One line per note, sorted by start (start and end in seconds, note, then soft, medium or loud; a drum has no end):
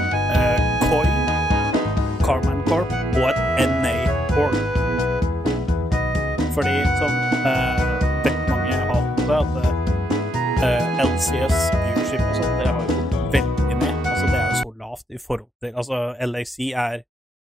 0.00 0.13 F#5 loud
0.00 snare soft
0.00 high conga medium
0.11 0.29 G1 loud
0.11 0.28 B3 medium
0.11 0.28 D#4 medium
0.11 0.28 F#4 medium
0.11 0.28 B4 medium
0.11 0.28 D#5 medium
0.11 1.70 G#5 loud
0.11 ride medium
0.11 muted conga soft
0.34 0.52 G#1 loud
0.34 0.51 B3 medium
0.34 0.51 D#4 medium
0.34 0.51 G#4 medium
0.34 0.51 B4 medium
0.34 0.51 D#5 loud
0.34 kick loud
0.34 ride medium
0.34 low conga medium
0.57 0.75 A#1 medium
0.57 0.74 B3 medium
0.57 0.74 D#4 medium
0.57 0.74 G#4 medium
0.57 0.74 B4 medium
0.57 0.74 D#5 loud
0.57 kick loud
0.57 ride medium
0.57 high conga medium
0.80 0.98 B1 loud
0.80 0.90 B3 medium
0.80 0.97 B3 medium
0.80 0.97 D#4 medium
0.80 0.91 D#4 medium
0.80 0.97 G#4 medium
0.80 0.91 G#4 medium
0.80 0.97 B4 medium
0.80 0.91 B4 loud
0.80 0.97 D#5 loud
0.80 snare loud
0.80 ride medium
0.80 muted conga soft
1.03 1.21 C#2 loud
1.03 1.20 B3 medium
1.03 1.20 D#4 medium
1.03 1.20 G#4 medium
1.03 1.20 B4 medium
1.03 1.21 D#5 loud
1.03 kick loud
1.03 ride medium
1.03 muted conga soft
1.03 high conga soft
1.03 low conga medium
1.15 1.24 B3 medium
1.15 1.23 D#4 medium
1.15 1.23 G#4 medium
1.15 1.23 B4 medium
1.26 1.44 D#2 loud
1.26 1.37 B2 medium
1.26 1.50 D#3 medium
1.26 1.37 G#3 medium
1.26 1.43 B3 medium
1.26 1.49 B3 medium
1.26 1.43 D#4 medium
1.26 1.37 D#4 medium
1.26 1.43 G#4 medium
1.26 1.43 B4 medium
1.26 1.43 D#5 medium
1.26 ride medium
1.50 1.67 G#2 loud
1.50 1.60 B2 medium
1.50 1.60 G#3 medium
1.50 1.66 B3 medium
1.50 1.72 C#4 loud
1.50 1.60 D#4 loud
1.50 1.66 D#4 medium
1.50 1.66 G#4 medium
1.50 1.67 B4 medium
1.50 1.67 D#5 medium
1.50 kick medium
1.50 ride medium
1.50 high conga medium
1.64 snare soft
1.72 2.18 B2 medium
1.72 2.18 F#3 medium
1.72 2.18 G#3 medium
1.72 1.89 B3 loud
1.72 1.83 B3 medium
1.72 1.89 D#4 medium
1.72 2.18 D#4 medium
1.72 1.83 D#4 loud
1.72 1.89 G#4 loud
1.72 1.84 G#4 loud
1.72 1.90 B4 medium
1.72 1.84 B4 loud
1.72 1.90 D#5 loud
1.72 muted picked electric bass stroke medium
1.72 snare loud
1.72 ride medium
1.85 1.94 G#1 medium
1.85 snare soft
1.85 high conga medium
1.96 2.14 G#2 loud
1.96 2.12 B3 loud
1.96 2.13 D#4 medium
1.96 2.13 G#4 medium
1.96 2.13 B4 medium
1.96 2.13 D#5 loud
1.96 kick medium
1.96 open hi-hat soft
1.96 ride medium
2.19 2.37 E1 loud
2.19 5.64 E3 medium
2.19 2.36 B3 loud
2.19 5.65 B3 medium
2.19 2.36 E4 medium
2.19 5.64 G#4 medium
2.19 2.36 G#4 medium
2.19 2.36 B4 loud
2.19 kick loud
2.19 closed hi-hat loud
2.19 muted conga soft
2.19 low conga medium
2.42 2.60 F#1 medium
2.42 2.59 B3 medium
2.42 2.59 E4 medium
2.42 2.59 G#4 medium
2.42 2.59 B4 medium
2.42 kick medium
2.42 closed hi-hat medium
2.42 muted conga soft
2.42 high conga medium
2.65 2.83 G#1 medium
2.65 2.76 B3 medium
2.65 2.82 B3 medium
2.65 2.82 E4 medium
2.65 2.76 E4 medium
2.65 2.82 G#4 medium
2.65 2.76 G#4 medium
2.65 2.83 B4 medium
2.65 2.77 B4 medium
2.65 snare loud
2.65 closed hi-hat medium
2.65 muted conga soft
2.89 3.15 A#1 medium
2.89 3.05 B3 medium
2.89 3.06 E4 medium
2.89 3.06 G#4 medium
2.89 3.06 B4 medium
2.89 3.02 F#5 medium
2.89 closed hi-hat medium
2.89 high conga soft
2.89 low conga medium
3.00 3.09 B3 medium
3.00 3.09 E4 medium
3.00 3.09 G#4 medium
3.00 3.08 B4 medium
3.12 3.29 B3 medium
3.12 3.29 E4 medium
3.12 3.29 G#4 medium
3.12 3.29 B4 medium
3.12 4.10 E5 medium
3.12 kick medium
3.12 closed hi-hat medium
3.35 3.45 B1 medium
3.35 3.52 B3 medium
3.35 3.52 E4 medium
3.35 3.52 G#4 medium
3.35 3.52 A#4 medium
3.35 closed hi-hat medium
3.35 muted conga soft
3.35 high conga medium
3.48 3.56 E2 medium
3.58 3.77 E1 medium
3.58 3.69 B3 medium
3.58 3.75 B3 medium
3.58 3.75 E4 medium
3.58 3.69 E4 medium
3.58 3.76 G#4 medium
3.58 3.69 G#4 medium
3.58 3.69 B4 medium
3.58 3.76 C#5 medium
3.58 snare loud
3.58 closed hi-hat medium
3.71 high conga medium
3.82 3.99 D#1 medium
3.82 3.98 B3 medium
3.82 3.99 E4 medium
3.82 3.99 G#4 medium
3.82 3.99 B4 medium
3.82 open hi-hat soft
3.82 muted conga soft
3.93 low conga medium
4.05 4.23 E1 loud
4.05 4.22 B3 medium
4.05 4.22 E4 medium
4.05 4.22 G#4 medium
4.05 4.22 B4 medium
4.05 4.28 C#5 medium
4.05 kick loud
4.05 closed hi-hat medium
4.05 muted conga soft
4.05 low conga medium
4.28 4.46 F#1 medium
4.28 4.45 B3 medium
4.28 4.45 E4 medium
4.28 4.45 G#4 medium
4.28 4.46 B4 medium
4.28 5.19 B4 medium
4.28 kick medium
4.28 closed hi-hat medium
4.28 muted conga soft
4.28 high conga medium
4.51 4.69 G#1 medium
4.51 4.68 B3 medium
4.51 4.62 B3 medium
4.51 4.68 E4 medium
4.51 4.62 E4 medium
4.51 4.68 G#4 medium
4.51 4.62 G#4 medium
4.51 4.69 B4 medium
4.51 4.62 B4 medium
4.51 snare loud
4.51 closed hi-hat medium
4.74 4.93 A#1 medium
4.74 4.91 B3 medium
4.74 4.91 E4 medium
4.74 4.92 G#4 medium
4.74 4.92 B4 medium
4.74 kick loud
4.74 closed hi-hat medium
4.74 muted conga soft
4.74 high conga soft
4.74 low conga medium
4.87 4.95 B3 medium
4.87 4.95 E4 medium
4.87 4.95 G#4 medium
4.87 4.94 B4 medium
4.97 5.15 B1 loud
4.97 5.14 B3 loud
4.97 5.15 E4 medium
4.97 5.15 G#4 medium
4.97 5.15 B4 loud
4.97 closed hi-hat medium
5.21 5.39 E2 medium
5.21 5.38 B3 medium
5.21 5.38 E4 medium
5.21 5.38 G#4 medium
5.21 5.38 B4 medium
5.21 kick medium
5.21 closed hi-hat medium
5.21 high conga medium
5.44 5.62 B1 medium
5.44 5.61 B3 medium
5.44 5.55 B3 medium
5.44 5.61 E4 medium
5.44 5.55 E4 medium
5.44 5.62 G#4 medium
5.44 5.55 G#4 loud
5.44 5.62 B4 medium
5.44 5.56 B4 medium
5.44 snare loud
5.44 closed hi-hat medium
5.57 high conga soft
5.67 5.86 E2 medium
5.67 5.84 B3 medium
5.67 5.84 E4 medium
5.67 5.85 G#4 medium
5.67 5.85 B4 medium
5.67 kick medium
5.67 closed hi-hat medium
5.67 muted conga soft
5.80 low conga medium
5.91 6.15 B1 loud
5.91 6.08 B3 medium
5.91 6.08 D#4 medium
5.91 6.08 F#4 medium
5.91 6.08 B4 loud
5.91 6.35 D#5 loud
5.91 kick loud
5.91 closed hi-hat medium
5.91 low conga medium
6.14 6.32 C#2 medium
6.14 6.31 B3 medium
6.14 6.31 D#4 medium
6.14 6.31 F#4 medium
6.14 6.32 G#4 medium
6.14 kick loud
6.14 closed hi-hat medium
6.14 high conga medium
6.37 6.55 D#2 medium
6.37 6.54 B3 medium
6.37 6.48 B3 medium
6.37 6.54 D#4 medium
6.37 6.48 D#4 medium
6.37 6.55 F#4 medium
6.37 6.48 F#4 medium
6.37 6.55 B4 medium
6.37 6.49 B4 medium
6.37 snare medium
6.37 closed hi-hat medium
6.37 muted conga soft
6.61 6.79 F#2 medium
6.61 6.78 B3 medium
6.61 6.78 D#4 medium
6.61 6.78 F#4 medium
6.61 6.78 B4 medium
6.61 7.82 F#5 loud
6.61 closed hi-hat medium
6.61 high conga soft
6.61 low conga soft
6.73 6.82 B3 medium
6.73 6.81 D#4 medium
6.73 6.81 F#4 medium
6.73 6.81 B4 medium
6.84 7.02 F#1 loud
6.84 9.36 D#3 medium
6.84 9.36 B3 medium
6.84 7.01 B3 medium
6.84 7.01 D#4 medium
6.84 9.36 F#4 medium
6.84 7.01 F#4 medium
6.84 7.01 B4 medium
6.84 kick loud
6.84 closed hi-hat medium
7.07 7.56 B2 medium
7.07 7.24 B3 medium
7.07 7.24 D#4 medium
7.07 7.24 F#4 medium
7.07 7.25 B4 medium
7.07 closed hi-hat medium
7.07 muted conga soft
7.07 high conga medium
7.21 snare soft
7.31 7.47 B3 medium
7.31 7.41 B3 medium
7.31 7.48 D#4 medium
7.31 7.41 D#4 medium
7.31 7.48 F#4 medium
7.31 7.42 F#4 medium
7.31 7.48 B4 medium
7.31 7.42 B4 loud
7.31 snare loud
7.31 closed hi-hat medium
7.31 muted conga soft
7.43 snare soft
7.43 high conga medium
7.54 7.72 B1 medium
7.54 7.71 B3 medium
7.54 7.71 D#4 medium
7.54 7.71 F#4 medium
7.54 7.71 B4 medium
7.54 closed hi-hat medium
7.54 muted conga soft
7.65 low conga medium
7.77 7.95 B1 loud
7.77 7.94 B3 medium
7.77 7.94 D#4 medium
7.77 7.94 F#4 medium
7.77 7.95 B4 medium
7.77 8.03 B4 medium
7.77 kick loud
7.77 closed hi-hat loud
7.77 muted conga soft
7.77 low conga medium
8.01 8.18 C#2 medium
8.01 8.17 B3 medium
8.01 8.18 D#4 medium
8.01 8.18 F#4 medium
8.01 8.18 B4 medium
8.01 8.90 D#5 medium
8.01 kick loud
8.01 closed hi-hat medium
8.01 high conga medium
8.23 8.41 D#2 medium
8.23 8.40 B3 medium
8.23 8.34 B3 medium
8.23 8.41 D#4 medium
8.23 8.34 D#4 medium
8.23 8.41 F#4 medium
8.23 8.35 F#4 medium
8.23 8.41 A#4 medium
8.23 8.35 B4 medium
8.23 snare loud
8.23 closed hi-hat medium
8.23 muted conga soft
8.47 8.65 F#2 medium
8.47 8.70 A#3 medium
8.47 8.64 B3 medium
8.47 8.64 D#4 medium
8.47 8.70 F#4 medium
8.47 8.64 F#4 medium
8.47 8.64 B4 medium
8.47 kick medium
8.47 closed hi-hat medium
8.47 high conga soft
8.47 low conga medium
8.59 8.68 B3 medium
8.59 8.68 D#4 medium
8.59 8.67 F#4 medium
8.59 8.67 B4 medium
8.70 8.88 F#1 loud
8.70 8.93 F#3 medium
8.70 8.87 B3 loud
8.70 8.87 D#4 medium
8.70 8.93 D#4 medium
8.70 8.87 F#4 medium
8.70 8.87 G#4 loud
8.70 closed hi-hat medium
8.70 muted conga soft
8.94 9.11 B2 medium
8.94 9.61 D#3 medium
8.94 9.10 B3 medium
8.94 9.61 B3 medium
8.94 9.10 D#4 medium
8.94 9.11 F#4 medium
8.94 9.11 B4 medium
8.94 kick medium
8.94 closed hi-hat medium
8.94 high conga medium
9.17 9.35 B1 medium
9.17 9.33 B3 medium
9.17 9.27 B3 medium
9.17 9.34 D#4 medium
9.17 9.27 D#4 medium
9.17 9.34 F#4 medium
9.17 9.27 F#4 medium
9.17 9.34 B4 medium
9.17 9.28 B4 loud
9.17 snare loud
9.17 closed hi-hat medium
9.29 high conga medium
9.40 9.57 D#2 medium
9.40 9.57 B3 medium
9.40 9.57 D#4 medium
9.40 9.57 F#4 medium
9.40 9.57 B4 medium
9.40 kick medium
9.40 open hi-hat soft
9.52 low conga medium
9.63 9.88 E2 loud
9.63 13.07 E3 medium
9.63 13.07 B3 medium
9.63 9.80 B3 medium
9.63 9.80 E4 medium
9.63 13.08 G#4 medium
9.63 9.80 G#4 medium
9.63 9.80 B4 loud
9.63 kick loud
9.63 closed hi-hat loud
9.63 muted conga soft
9.63 low conga medium
9.86 10.04 F#2 medium
9.86 10.03 B3 medium
9.86 10.03 E4 medium
9.86 10.03 G#4 medium
9.86 10.03 B4 medium
9.86 kick medium
9.86 closed hi-hat medium
9.86 muted conga soft
9.86 high conga medium
10.09 10.28 G#2 medium
10.09 10.20 B3 medium
10.09 10.26 B3 medium
10.09 10.26 E4 medium
10.09 10.20 E4 medium
10.09 10.27 G#4 medium
10.09 10.20 G#4 medium
10.09 10.27 B4 loud
10.09 10.21 B4 medium
10.09 snare loud
10.09 closed hi-hat medium
10.09 muted conga soft
10.33 10.51 B2 medium
10.33 10.50 B3 medium
10.33 10.50 E4 medium
10.33 10.50 G#4 medium
10.33 10.50 B4 medium
10.33 10.58 A#5 loud
10.33 closed hi-hat medium
10.33 muted conga soft
10.33 high conga soft
10.33 low conga medium
10.45 10.53 B3 soft
10.45 10.53 E4 medium
10.45 10.53 G#4 medium
10.45 10.52 B4 medium
10.56 10.74 B1 medium
10.56 10.73 B3 medium
10.56 10.73 E4 medium
10.56 10.73 G#4 medium
10.56 10.73 A#4 medium
10.56 11.46 G#5 medium
10.56 kick medium
10.56 closed hi-hat loud
10.79 10.97 E3 loud
10.79 10.96 B3 medium
10.79 10.96 E4 medium
10.79 10.96 G#4 medium
10.79 10.97 B4 medium
10.79 closed hi-hat medium
10.79 high conga medium
10.93 snare soft
11.03 11.20 E2 loud
11.03 11.13 B3 medium
11.03 11.19 B3 medium
11.03 11.20 E4 medium
11.03 11.13 E4 medium
11.03 11.20 G#4 medium
11.03 11.13 G#4 medium
11.03 11.20 B4 medium
11.03 11.14 B4 loud
11.03 snare loud
11.03 closed hi-hat medium
11.14 snare soft
11.14 high conga medium
11.26 11.43 D#2 medium
11.26 11.43 B3 medium
11.26 11.43 E4 medium
11.26 11.43 G#4 medium
11.26 11.43 B4 medium
11.26 closed hi-hat medium
11.38 low conga medium
11.49 11.67 E2 loud
11.49 11.66 B3 medium
11.49 11.66 E4 medium
11.49 11.66 G#4 medium
11.49 11.67 B4 medium
11.49 11.74 E5 loud
11.49 kick loud
11.49 closed hi-hat loud
11.49 low conga medium
11.72 11.90 F#2 medium
11.72 11.89 B3 medium
11.72 11.89 E4 medium
11.72 11.89 G#4 medium
11.72 11.90 B4 medium
11.72 12.62 D#5 medium
11.72 kick medium
11.72 closed hi-hat medium
11.72 muted conga soft
11.72 high conga medium
11.96 12.12 B3 medium
11.96 12.05 B3 medium
11.96 12.12 E4 medium
11.96 12.06 E4 medium
11.96 12.12 G#4 medium
11.96 12.06 G#4 medium
11.96 12.12 B4 medium
11.96 12.06 B4 medium
11.96 snare loud
11.96 closed hi-hat medium
12.08 muted picked electric bass stroke soft
12.18 12.44 G#2 medium
12.18 12.35 B3 medium
12.18 12.35 E4 medium
12.18 12.36 G#4 medium
12.18 12.36 B4 medium
12.18 kick medium
12.18 closed hi-hat medium
12.18 muted conga soft
12.18 high conga soft
12.18 low conga medium
12.30 12.39 B3 soft
12.30 12.39 E4 medium
12.30 12.39 G#4 medium
12.30 12.38 B4 medium
12.42 12.59 B1 medium
12.42 12.58 B3 medium
12.42 12.58 E4 medium
12.42 12.59 G#4 medium
12.42 12.59 B4 loud
12.42 closed hi-hat medium
12.64 12.82 E3 loud
12.64 12.88 F#3 medium
12.64 12.82 B3 medium
12.64 12.87 D#4 medium
12.64 12.82 E4 medium
12.64 12.82 G#4 medium
12.64 12.82 B4 medium
12.64 kick medium
12.64 closed hi-hat medium
12.64 muted conga soft
12.64 high conga medium
12.78 snare soft
12.88 13.06 E2 loud
12.88 13.11 E3 medium
12.88 13.05 B3 medium
12.88 12.98 B3 medium
12.88 13.11 C#4 medium
12.88 13.05 E4 medium
12.88 12.99 E4 loud
12.88 13.05 G#4 medium
12.88 12.99 G#4 medium
12.88 13.05 B4 medium
12.88 12.99 B4 medium
12.88 snare loud
12.88 closed hi-hat medium
12.99 high conga medium
13.11 13.29 A#1 medium
13.11 13.56 D#3 medium
13.11 13.28 B3 medium
13.11 13.56 B3 medium
13.11 13.28 E4 medium
13.11 13.28 G#4 medium
13.11 13.29 C#5 medium
13.11 kick medium
13.11 closed hi-hat medium
13.11 muted conga soft
13.22 low conga medium
13.34 13.52 B1 loud
13.34 14.63 D#3 medium
13.34 14.63 B3 medium
13.34 13.51 B3 loud
13.34 13.51 D#4 loud
13.34 14.63 F#4 medium
13.34 13.51 F#4 medium
13.34 13.52 B4 loud
13.34 kick loud
13.34 closed hi-hat medium
13.34 muted conga soft
13.34 low conga medium
13.58 13.75 C#2 medium
13.58 13.74 B3 medium
13.58 13.75 D#4 medium
13.58 13.75 F#4 medium
13.58 13.75 B4 medium
13.58 kick medium
13.58 closed hi-hat medium
13.58 muted conga soft
13.58 high conga medium
13.80 14.07 D#2 medium
13.80 13.91 B3 medium
13.80 13.97 B3 medium
13.80 13.98 D#4 medium
13.80 13.91 D#4 medium
13.80 13.92 F#4 medium
13.80 13.98 F#4 medium
13.80 13.98 G#4 loud
13.80 13.92 B4 medium
13.80 snare loud
13.80 closed hi-hat medium
13.80 muted conga soft
14.04 14.20 B3 medium
14.04 14.21 D#4 medium
14.04 14.21 F#4 medium
14.04 14.21 B4 medium
14.04 14.63 F#5 loud
14.04 closed hi-hat medium
14.04 muted conga soft
14.04 high conga soft
14.04 low conga medium
14.15 14.25 F#2 medium
14.15 14.24 B3 medium
14.15 14.24 D#4 medium
14.15 14.24 F#4 medium
14.15 14.23 B4 medium
14.27 14.45 F#1 loud
14.27 14.44 B3 medium
14.27 14.44 D#4 medium
14.27 14.44 F#4 medium
14.27 14.44 B4 medium
14.27 kick medium
14.27 closed hi-hat loud
14.50 14.63 B2 medium
14.50 14.63 B3 medium
14.50 14.63 D#4 medium
14.50 14.63 F#4 medium
14.50 14.63 B4 medium
14.50 closed hi-hat medium
14.50 muted conga soft
14.50 high conga medium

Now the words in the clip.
uh, Koi, Carman Corp og et NA-org. Fordi som uh, veldig mange har fått med seg, at eh, LCS viewership og sånn, det har jo gått veldig ned. Altså Det er jo så lavt i forhold til Altså LAC er